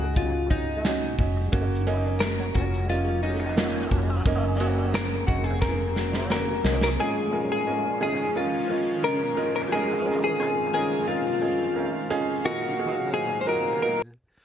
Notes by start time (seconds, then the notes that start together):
Already playing: C#2 A#2 C#4 D#4 F4 F#4 G#4
0.16 C#4 D#4 F4 F#4, kick, closed hi-hat
0.50 C#4 D#4 F#4, kick, closed hi-hat
0.85 C#4 D#4 F#4, snare, clap, closed hi-hat
1.18 F1 C#4 D#4 F#4, kick, open hi-hat
1.52 F#1 C#3 F#3 A#3 C#4 F#4, kick, closed hi-hat
1.87 A#3 C#4 D#4, closed hi-hat
2.20 A#3 C#4 F#4 A#4, snare, clap, closed hi-hat
2.55 F1 A#3 C#4 F4 F#4, kick, closed hi-hat
2.89 A#3 C#4 D#4 F4, closed hi-hat
3.23 A#3 C#4 D#4 F#4, closed hi-hat
3.57 A#3 C#4 F4, snare, clap, closed hi-hat
3.91 F1 A#3 C#4 F#4, kick, open hi-hat
4.25 F#1 C#3 A#3 C4 C#4 D#4, kick, closed hi-hat
4.60 A#3 C#4 F#4, closed hi-hat
4.94 A#3 C#4 G#4 A#4, snare, clap, closed hi-hat
5.27 F1 A#3 C#4 D#4 F#4, kick, closed hi-hat
5.44 G#4
5.62 A#3 C#4 G#4 A#4, kick, snare
5.96 A#3 C#4 F#4, snare
6.13 snare
6.30 A#3 C#4 F#4 A#4, snare
6.64 C2 A#3 C#4 D#4, snare
6.81 A#4, snare
6.98 G#2 D#3 F3 G#3 C#4 D#4 F4 G#4 F5
7.32 C#4 D#4 F4 A#4
7.52 G#4
7.67 C#4 D#4 F4 A#4
8.01 C#4 D#4 F4 G#4
8.35 C#4 D#4 F4 A#4
8.69 C#4 D#4 F4 A#4
9.03 C#4 D#4 F4 A#4
9.37 C#4 D#4 F4 A#4
9.56 A#4
9.71 G#2 C4 C#4 D#4 F4 G#4 A#4
10.06 C#4 D#4 F4 A#4
10.24 G#4
10.39 C#4 D#4 F4 G#4
10.74 C#4 D#4 F4 G#4 A#4
11.08 C#4 D#4 F4 A#4
11.42 C#4 D#4 F4 G#4
11.76 C#4 D#4 F4 A#4
12.10 C#4 D#4 F4 G#4
12.45 A#2 F#3 A#3 D#4 F4 F#4 A#4
12.79 D#4 F4 F#4 G#4
13.12 D#4 F4 F#4 G#4 C5
13.41 C5
13.47 D#4 F4 F#4 A#4
13.81 D#4 F4 F#4 A#4